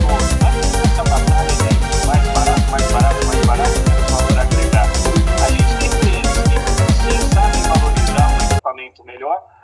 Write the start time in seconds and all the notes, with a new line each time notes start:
Already playing: C3 E3 G3 E4
0.09 C2 G3 C5 E5, shaker
0.19 C2, cross-stick, open hi-hat
0.30 C2 C4, closed hi-hat, shaker
0.41 C#3 G3 A#3 G4 A#4 G5, kick, closed hi-hat, shaker
0.51 G1 A#3, shaker
0.63 G1 C#4, open hi-hat
0.73 G1 A#4 G5, closed hi-hat, shaker
0.84 G4, kick, snare, closed hi-hat, shaker
0.95 G1 A#4, closed hi-hat, shaker
1.06 G1 G3 C#5 F5, kick, open hi-hat
1.16 G1 A#3, closed hi-hat, shaker
1.27 C#4 A#4 G5, kick, closed hi-hat, shaker
1.38 G1, closed hi-hat, shaker
1.49 G1 G4, open hi-hat
1.60 G2 A#4 C#5 E5, cross-stick, closed hi-hat, shaker
1.71 G3, kick, snare, closed hi-hat, shaker
1.81 G1 A#3 A#4 G5, shaker
1.92 G1, open hi-hat
2.03 G1 C#4, closed hi-hat, shaker
2.13 C3 F3 G#3 F4 G#4 F5, kick, closed hi-hat, shaker
2.25 G#1 G#3, closed hi-hat, shaker
2.35 G#1 C4, open hi-hat
2.46 G#1 G#4 F5, closed hi-hat, shaker
2.57 F4, kick, snare, closed hi-hat, shaker
2.68 G#1 G#4, closed hi-hat, shaker
2.79 G#1 F3 C5 E5, snare, open hi-hat
2.89 G#1 G#3, closed hi-hat, shaker
3.00 C4 G#4 C5, kick, closed hi-hat, shaker
3.11 G#1, cross-stick, closed hi-hat, shaker
3.22 G#1 C4, cross-stick, open hi-hat
3.32 G#1 C4 G4 A#4, closed hi-hat, shaker
3.43 G#4, kick, snare, closed hi-hat, shaker
3.54 G#1 F3 G4 A#4, shaker
3.65 G#1, cross-stick, open hi-hat
3.75 G#1 C4, closed hi-hat, shaker
3.86 E3 G3 E4 C5 E5, kick, closed hi-hat, shaker
3.97 C2 G3, shaker
4.08 C2 C4, open hi-hat
4.19 C2 C5 E5, closed hi-hat, shaker
4.30 E4, kick, snare, closed hi-hat, shaker
4.40 C2 G4, closed hi-hat, shaker
4.51 C2 E3 E4 C#5, kick, open hi-hat
4.62 C2 G3, closed hi-hat, shaker
4.73 C4 C5 E5, kick, closed hi-hat, shaker
4.84 C2, closed hi-hat, shaker
4.94 C2 E4, open hi-hat
5.05 G1 E4 G4 C5, cross-stick, closed hi-hat, shaker
5.16 E3, kick, snare, closed hi-hat, shaker
5.27 C2 G3 C5 E5, shaker
5.38 C2, open hi-hat
5.48 C2 C4, closed hi-hat, shaker
5.59 C#3 G3 A#3 G4 A#4 G5, kick, closed hi-hat, shaker
5.70 G1 A#3, shaker
5.81 G1 C#4, open hi-hat
5.91 G1 A#4 G5, closed hi-hat, shaker
6.02 G4, kick, snare, closed hi-hat, shaker
6.13 G1 A#4, closed hi-hat, shaker
6.24 G1 G3 C#5 F5, snare, open hi-hat
6.34 G1 A#3, closed hi-hat, shaker
6.45 C#4 A#4 G5, kick, closed hi-hat, shaker
6.56 G1, cross-stick, closed hi-hat, shaker
6.67 G1 G4, cross-stick, open hi-hat
6.77 G2 A#4 C#5 E5, closed hi-hat, shaker
6.88 G3, kick, snare, closed hi-hat, shaker
6.99 G1 A#3 A#4 G5, shaker
7.10 G1, cross-stick, open hi-hat
7.21 G1 C#4, closed hi-hat, shaker
7.32 C3 F3 G#3 F4 F5 G#5, kick, closed hi-hat, shaker
7.42 F1 G#3, shaker
7.53 F1 C4, open hi-hat
7.64 F1 F5 G#5, closed hi-hat, shaker
7.75 F4, kick, snare, closed hi-hat, shaker
7.86 F1 G#4, closed hi-hat, shaker
7.97 F1 F3 E5 G5, kick, open hi-hat
8.07 F1 G#3, closed hi-hat, shaker
8.18 C4 F5 G#5, kick, closed hi-hat, shaker
8.28 F1, closed hi-hat, shaker
8.40 F1 F4, open hi-hat
8.50 F2 G#4 F5, cross-stick, closed hi-hat, shaker